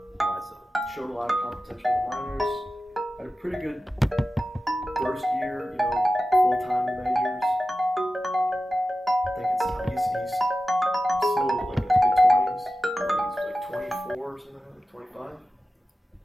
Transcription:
Already playing: A#4 D6
0.20 F5 G#5 D#6
0.75 F5 G#5 F6
1.29 B4 D#6
1.85 D#5 F#5
2.12 C#6
2.40 G#4 D#5 F5 B5
2.96 A#4 A#5
3.53 D#5 F5
4.11 A#4 D5 F5
4.39 A#5
4.67 D#4 B5
4.87 A#4
4.96 A#5
5.05 D#5
5.23 F#5
5.42 D#5
5.59 A#4
5.79 D#5 G#5
5.92 F#5 A#5
6.05 G#5
6.15 D#5
6.19 F5
6.32 F#4 F#5
6.52 D#5
6.70 F#5
6.88 D#5
7.05 F#5
7.16 G#5
7.25 D#5
7.42 F#5 A#5
7.60 D#5
7.69 C#6
7.79 F#5
7.97 F#4 D#6
8.15 C#5
8.25 C#6
8.34 F#5
8.52 C#5
8.71 F#5
8.89 C#5
9.07 F#5 B5
9.26 C#5
9.44 F#5
9.60 A#4 A#5
9.79 C#5
9.97 F#5
10.15 C#5
10.32 F#5
10.41 B5
10.50 C#5
10.68 F#5 C#6
10.82 D#6
10.86 C#5
10.94 B5
11.05 F#5
11.10 C#6
11.22 G#4 B5
11.37 B4 G#5
11.49 A#5
11.59 F5
11.77 B4
11.90 F#5
11.94 F5
12.02 G#5
12.12 B4
12.17 F#5
12.30 F5 G#5
12.47 B4
12.66 F5
12.84 A#4 F6
12.97 D5 D6
13.09 D#6
13.19 G#5
13.37 D5
13.55 G#5
13.73 D5
13.91 G#5 D6
14.10 D5

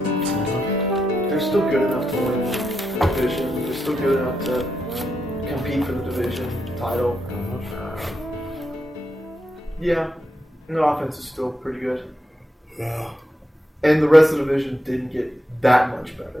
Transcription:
Already playing: D3 G3 A4 B4 D5 F#5
0.04 F#3 B3 D4 B5, shaker
0.25 G5, shaker
0.46 B3 E4 A4, shaker
0.63 G3 E4 A4
0.67 G3 B4 D5
0.90 G4
1.09 B3 E4 A4
1.13 F#4
1.32 D#4
1.51 D3
1.56 E4
1.71 B3 D#4 E4 A4
1.96 D4
2.12 B3 C4 E4 A4
2.33 G3 B3 E4 A4
2.37 B3
2.55 A3
2.78 G3
2.95 F#3 B3 E4 A4
3.15 D3 E3
3.55 B3 E4 A4
3.94 F2 D#3 F3 A3 G4 A4
3.99 D4 D5 C6
4.39 D#3 A3 D4
4.80 C3
4.85 B3
5.00 D#3 A3 D4
5.26 A3
5.42 D#3 A3 D4
5.63 F2 D#3 A3 D4
5.87 B3
6.11 C4
6.25 D#3 A3 D4
6.45 C3
6.66 F3 D#4 G4 A4 C5 D5
6.87 D#3 A3 D4
7.29 G3 B3 E4 A4
7.71 B3 E4 A4
8.11 D3
8.17 E4
8.32 B3 E4 A4
8.57 D4
8.73 B3 E4 A4
8.94 G3 B3 E4 A4
9.16 E4
9.39 F#4
9.57 B3 E4 A4
9.77 D3
10.19 B3 E4 A4
10.61 F2 D#3 A3 D4
11.23 D#3 A3 D4
11.43 C3
11.48 F4
11.84 D#3 A3
11.88 D#4
12.25 F2
12.48 F4
12.68 D#3 A3 D4 G4
13.09 C3 D#3 A3 D4
13.50 D#3 A3 D4

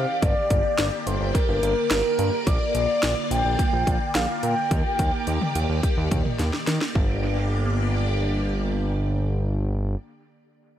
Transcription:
Already playing: D#3 C4 G4 D5 F5
0.22 G1 D3 A#3 D5, kick, closed hi-hat
0.50 G1, kick, closed hi-hat
0.78 G1, snare, closed hi-hat
1.06 G1 C5, closed hi-hat
1.21 G1
1.35 A#4, kick, closed hi-hat
1.49 G1
1.63 G1, closed hi-hat
1.91 G1 A#4, snare, closed hi-hat
2.19 G2, closed hi-hat
2.47 A#1 F4 D5, kick, closed hi-hat
2.75 A#1 D5, closed hi-hat
3.03 A#1, snare, closed hi-hat
3.31 A#1 G5, closed hi-hat
3.45 A#1
3.59 kick, closed hi-hat
3.73 A#1
3.87 A#1, kick, closed hi-hat
4.15 A#1 F5, snare, closed hi-hat
4.43 A#2 G5, closed hi-hat
4.71 D#2 D#3 G4, kick, closed hi-hat
4.99 D#2, kick, closed hi-hat
5.27 D#2, closed hi-hat
5.41 mid tom
5.55 D#2, closed hi-hat
5.69 D#2
5.83 kick, closed hi-hat
5.97 D#2
6.11 D#2, kick, closed hi-hat, mid tom
6.25 mid tom
6.39 D#2, snare, closed hi-hat
6.53 snare
6.67 D#3, snare, closed hi-hat
6.81 snare
6.95 G1 D3 A#3 G4 D5, kick

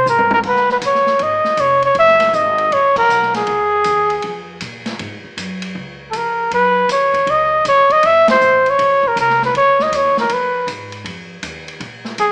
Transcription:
0.06 G#2 A#4, hi-hat pedal
0.18 high tom
0.31 A#4, high tom
0.43 C#2, kick, crash
0.48 B4
0.56 snare
0.69 B4, snare
0.81 A#1, hi-hat pedal, ride
0.86 C#5
0.95 snare
1.06 snare
1.19 G#1 D#5, ride
1.44 muted upright bass stroke, snare
1.57 F1 C#5, hi-hat pedal, ride
1.82 C#5, ride
1.95 F#1, ride
1.99 E5
2.08 snare
2.20 snare, ride
2.33 G#1 D#5, hi-hat pedal
2.58 ride
2.71 A#1 C#5, ride
2.96 A#4, kick, crash
3.09 B1, hi-hat pedal
3.22 snare
3.34 G#4, snare, ride
3.47 C#2, ride
3.84 D#2, hi-hat pedal, ride
4.10 ride
4.22 F2, ride
4.61 A#2, hi-hat pedal, ride
4.86 snare, ride
4.99 G#2, ride
5.24 muted upright bass stroke
5.37 F#2, hi-hat pedal, ride
5.62 ride
5.75 C#2
6.11 F2 A4, hi-hat pedal, ride
6.17 A#4
6.51 F#2 B4, ride
6.88 D#2 C#5, hi-hat pedal, ride
7.14 kick, ride
7.27 C#2 D#5, ride
7.65 A#1 C#5, hi-hat pedal, ride
7.89 D#5, muted upright bass stroke, kick, ride
8.03 G1 E5, ride
8.28 C5, snare, ride
8.41 A1, hi-hat pedal
8.66 C#5, ride
8.79 A#1, ride
9.03 kick
9.08 A#4
9.16 C2, hi-hat pedal, ride
9.20 A#4
9.30 snare
9.42 B4, snare
9.54 C#2 C#5, ride
9.79 D#5, snare
9.92 D#2 C#5, hi-hat pedal, ride
10.17 A#4, snare
10.29 F2 B4, ride
10.67 G#2, hi-hat pedal, ride
10.92 ride
11.04 F2, ride
11.43 D#2, hi-hat pedal, ride
11.68 ride
11.80 A#2, ride
12.05 snare
12.18 F2 G#4, hi-hat pedal, ride

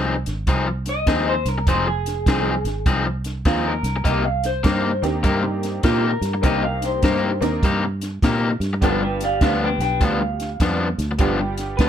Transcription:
Already playing: C2 F3 C4 D#4 G#4
0.26 G#1, snare, closed hi-hat
0.47 C2 F3 C4 D#4 G#4, kick, snare, closed hi-hat
0.67 muted overdriven electric guitar stroke
0.86 D#5, snare, closed hi-hat
1.06 D#2 F3 C4 D#4 G#4, kick, snare, closed hi-hat
1.29 C5
1.45 C2 A#4, snare, closed hi-hat
1.58 muted overdriven electric guitar stroke
1.66 F1 F3 C4 D#4 G#4 C5, kick, snare, closed hi-hat
1.87 G#4, muted overdriven electric guitar stroke
2.06 snare, closed hi-hat
2.26 C2 F3 C4 D#4 G#4, kick, snare, closed hi-hat
2.64 G#1, snare, closed hi-hat
2.86 C2 F3 C4 D#4 G#4, kick, snare, closed hi-hat
3.06 muted overdriven electric guitar stroke
3.24 snare, closed hi-hat
3.45 D#2 F3 C4 D#4 F4 G#4, kick, snare, closed hi-hat
3.67 A#4
3.83 C2, snare, closed hi-hat
3.96 muted overdriven electric guitar stroke
4.04 C2 C3 A#3 D#4 G4 D#5, kick, snare, closed hi-hat
4.24 F5, muted overdriven electric guitar stroke
4.44 C5, snare, closed hi-hat
4.63 G2 C3 A#3 D#4 G4, kick, snare, closed hi-hat
5.02 D#2 A#3 C4 D4 D#4 G4, snare, closed hi-hat
5.23 G2 C3 A#3 D#4 G4, kick, snare, closed hi-hat
5.43 muted overdriven electric guitar stroke
5.63 snare, closed hi-hat
5.83 A#2 C3 A#3 D#4 F4 G4, kick, snare, closed hi-hat
6.05 A#4
6.21 G2, snare, closed hi-hat
6.34 muted overdriven electric guitar stroke
6.41 C2 C3 A#3 C4 D4 D#4 G4, kick, snare, closed hi-hat
6.46 D#5
6.64 F5, muted overdriven electric guitar stroke
6.82 C5, snare, closed hi-hat
7.03 G2 C3 A#3 D#4 G4, kick, snare, closed hi-hat
7.41 D#2 A#3 C4 D4 D#4 A#4, snare, closed hi-hat
7.63 G2 C3 A#3 D#4 G4, kick, snare, closed hi-hat
7.85 muted overdriven electric guitar stroke
8.01 snare, closed hi-hat
8.22 A#2 C3 A#3 D#4 G4, kick, snare, closed hi-hat
8.60 G2, snare, closed hi-hat
8.73 muted overdriven electric guitar stroke
8.81 G1 G2 F3 G3 B3 D4 F4 G4 B4, kick, snare, closed hi-hat
9.02 D4 B4, muted overdriven electric guitar stroke
9.21 D5, snare, closed hi-hat
9.25 F5
9.41 D2 G2 F3 B3 D4 D5 F5, kick, snare, closed hi-hat
9.64 B4 G5
9.79 B1 B4 G5, snare, closed hi-hat
10.00 D2 G2 F3 B3 D4 F5, kick, snare, closed hi-hat
10.21 muted overdriven electric guitar stroke
10.40 snare, closed hi-hat
10.60 F2 G2 F3 B3 D4, kick, snare, closed hi-hat
10.98 D2, snare, closed hi-hat
11.11 muted overdriven electric guitar stroke
11.18 G1 G2 F3 G3 B3 D4 F4 G4, kick, snare, closed hi-hat
11.41 muted overdriven electric guitar stroke
11.58 snare, closed hi-hat
11.77 D2 G2 F3 B3 B4, kick, snare, closed hi-hat
11.81 D4

